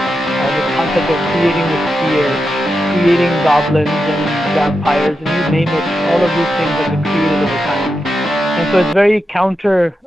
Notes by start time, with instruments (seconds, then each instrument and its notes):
0.06 overdriven electric guitar C3 G3 C4
0.27 overdriven electric guitar C3 G3 C4
0.47 overdriven electric guitar C3 G3 C4
0.67 overdriven electric guitar C3 G3 C4
0.86 overdriven electric guitar G2 D3 G3
1.07 overdriven electric guitar G2 D3 G3
1.27 overdriven electric guitar G2 D3 G3
1.47 overdriven electric guitar G2 D3 G3
1.67 overdriven electric guitar G2 D3 G3
1.86 overdriven electric guitar C3 G3 C4
2.07 overdriven electric guitar C3 G3 C4
2.26 overdriven electric guitar C3 G3 C4
2.46 overdriven electric guitar C3 G3 C4
2.66 overdriven electric guitar G2 D3 G3
3.07 overdriven electric guitar C3 G3 C4
3.46 overdriven electric guitar D3 A3 D4
3.66 overdriven electric guitar G2 D3
3.86 overdriven electric guitar G2 D3 G3
4.26 overdriven electric guitar A#2 F3 A#3
4.46 overdriven electric guitar G2 D3 G3
4.66 overdriven electric guitar G2 D3
4.86 overdriven electric guitar C3 G3 C4
5.06 muted overdriven electric guitar stroke
5.26 overdriven electric guitar C#3 G#3 C#4
5.46 overdriven electric guitar G2 D3
5.66 overdriven electric guitar F3 C4 F4
5.86 overdriven electric guitar G2 D3 G3
6.26 overdriven electric guitar C3 G3 C4
6.66 overdriven electric guitar D3 A3 D4
6.86 overdriven electric guitar G2 D3
7.05 overdriven electric guitar G2 D3 G3
7.46 overdriven electric guitar A#2 F3 A#3
7.65 overdriven electric guitar G2 D3 G3
7.86 overdriven electric guitar G2 D3
8.05 overdriven electric guitar C3 G3 C4
8.25 overdriven electric guitar D3 A3 D4